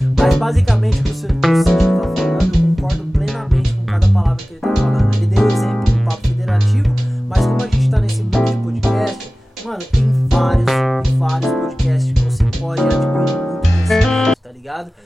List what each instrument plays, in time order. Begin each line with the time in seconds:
Already playing: upright bass C3
0.17 upright bass C#3, grand piano A3 B3 C#4 D4 F#4, closed hi-hat
0.31 upright bass D3, closed hi-hat
0.55 upright bass F#2
0.68 upright bass A2, closed hi-hat
0.92 upright bass C#3, closed hi-hat
1.05 upright bass D3, closed hi-hat
1.29 upright bass C#3
1.43 upright bass E3, closed hi-hat
1.66 upright bass F3, grand piano A3 B3 C#4 E4 F#4, closed hi-hat
1.80 upright bass F#3, closed hi-hat
2.03 upright bass E3
2.16 upright bass D#3, grand piano A3 B3 C#4 E4 F#4, closed hi-hat
2.40 upright bass F#3, closed hi-hat
2.53 upright bass E3, closed hi-hat
2.78 upright bass C#3
2.90 upright bass D#3, closed hi-hat
3.15 upright bass D3
3.28 upright bass C#3, closed hi-hat
3.51 upright bass C3
3.65 upright bass A#2, closed hi-hat
3.88 upright bass G#2
4.02 upright bass G2, closed hi-hat
4.25 upright bass B2
4.39 closed hi-hat
4.63 grand piano G#3 A#3 C4 D#4 G4
4.76 upright bass C3, closed hi-hat
4.99 upright bass G#2
5.13 closed hi-hat
5.36 upright bass A#2, grand piano G#3 A#3 C4 D#4 G4, closed hi-hat
5.50 closed hi-hat
5.86 upright bass A#2, closed hi-hat
6.10 closed hi-hat
6.24 upright bass B2, closed hi-hat
6.48 upright bass G#2
6.61 closed hi-hat
6.85 upright bass B2
6.98 closed hi-hat
7.35 upright bass B2, grand piano G#3 B3 D4 E4 F#4, closed hi-hat
7.59 closed hi-hat
7.72 upright bass C3, closed hi-hat
7.96 upright bass A2
8.09 closed hi-hat
8.33 upright bass A#2, grand piano G3 A3 C4 E4 G4, closed hi-hat
8.46 closed hi-hat
8.83 upright bass A2, grand piano G3 A3 C4 E4 G4, closed hi-hat
9.07 closed hi-hat
9.20 closed hi-hat
9.57 closed hi-hat
9.80 closed hi-hat
9.93 upright bass C3, closed hi-hat
10.31 upright bass B2, grand piano G3 A#3 C4 C#4 F4, closed hi-hat
10.54 upright bass A#2
10.67 upright bass C3, closed hi-hat
11.05 upright bass C3, closed hi-hat
11.29 closed hi-hat
11.42 grand piano F3 A3 C4 D4 E4, closed hi-hat
11.79 upright bass C3, closed hi-hat
12.16 upright bass B2, closed hi-hat
12.40 upright bass A#2
12.53 upright bass C#3, closed hi-hat
12.77 grand piano F3 G3 A#3 C#4 D#4, closed hi-hat
12.90 upright bass C#3, closed hi-hat
13.14 grand piano F3 G3 A#3 C#4 D#4
13.27 closed hi-hat
13.63 upright bass F2, kick, ride
13.90 tenor saxophone A3
14.01 upright bass A2, tenor saxophone C4, kick, hi-hat pedal, ride
14.25 grand piano F3 G3 A3 C4 E4, ride